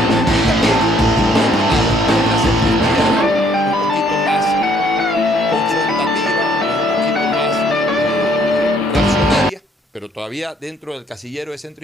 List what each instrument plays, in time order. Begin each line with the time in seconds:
0.08 picked electric bass A1, overdriven electric guitar A2 E3, lead electric guitar A5, snare
0.26 picked electric bass A1, overdriven electric guitar A2 E3 A3, kick, crash
0.45 picked electric bass A1, kick, crash
0.62 picked electric bass A1, overdriven electric guitar A2 E3 A3, snare, crash
0.80 picked electric bass A1, overdriven electric guitar A2 E3 A3, crash
0.98 picked electric bass A1, overdriven electric guitar A2 E3 A3, kick, crash
1.17 picked electric bass G2, kick, crash
1.34 picked electric bass A1, overdriven electric guitar A2 E3 A3, snare, crash
1.52 picked electric bass G2, overdriven electric guitar A2 E3 A3, crash
1.70 picked electric bass A1, overdriven electric guitar A2 E3 A3, kick, crash
1.89 picked electric bass A1, kick, crash
2.07 picked electric bass A1, overdriven electric guitar A2 E3 A3, snare, crash
2.25 picked electric bass A1, overdriven electric guitar A2 E3 A3, crash
2.43 picked electric bass A1, overdriven electric guitar A2 E3 A3, kick, crash
2.62 picked electric bass A1, kick, crash
2.79 picked electric bass E1, overdriven electric guitar A2 E3 A3, snare
2.98 picked electric bass F#1, overdriven electric guitar A2 E3 A3, snare
3.16 overdriven electric guitar G2 D3 G3, lead electric guitar D5
3.35 overdriven electric guitar G2 D3 G3
3.53 overdriven electric guitar G2 D3 G3, lead electric guitar G5
3.71 overdriven electric guitar G2 D3 G3, lead electric guitar B5
3.89 overdriven electric guitar G2 D3 G3, lead electric guitar A5
4.06 overdriven electric guitar G2 D3 G3
4.25 overdriven electric guitar G2 D3 G3, lead electric guitar G5
4.43 overdriven electric guitar G2 D3 G3
4.60 overdriven electric guitar A2 E3 A3, lead electric guitar F#5
4.79 overdriven electric guitar A2 E3 A3
4.97 overdriven electric guitar A2 E3 A3, lead electric guitar E5
5.16 overdriven electric guitar A2 E3 A3
5.33 overdriven electric guitar A2 E3 A3
5.51 overdriven electric guitar A2 E3 A3, lead electric guitar A5
5.69 overdriven electric guitar A2 E3 A3, lead electric guitar A5
5.87 overdriven electric guitar D2 A2 D3, lead electric guitar B5
6.06 overdriven electric guitar D2 A2 D3, lead electric guitar A5
6.24 overdriven electric guitar D2 A2 D3, lead electric guitar A5
6.42 overdriven electric guitar D2 A2 D3, lead electric guitar A5
6.60 overdriven electric guitar D2 A2 D3, lead electric guitar E5
6.78 overdriven electric guitar D2 A2 D3
6.97 overdriven electric guitar D2 A2 D3
7.15 overdriven electric guitar D2 A2 D3, lead electric guitar F#5
7.32 overdriven electric guitar D2 A2 D3, lead electric guitar E5
7.50 overdriven electric guitar D2 A2 D3
7.69 overdriven electric guitar D2 A2 D3, lead electric guitar D5
7.87 overdriven electric guitar D2 A2 D3, lead electric guitar D5
8.05 overdriven electric guitar D2 A2 D3
8.23 overdriven electric guitar D2 A2 D3
8.40 overdriven electric guitar D2 A2 D3
8.59 overdriven electric guitar D2 A2 D3
8.78 overdriven electric guitar D2 A2 D3
8.95 picked electric bass G1, overdriven electric guitar G2 D3 G3, kick, crash
9.12 picked electric bass G1, overdriven electric guitar G2 D3 G3
9.22 kick
9.30 picked electric bass G1, overdriven electric guitar G2 D3 G3, snare, crash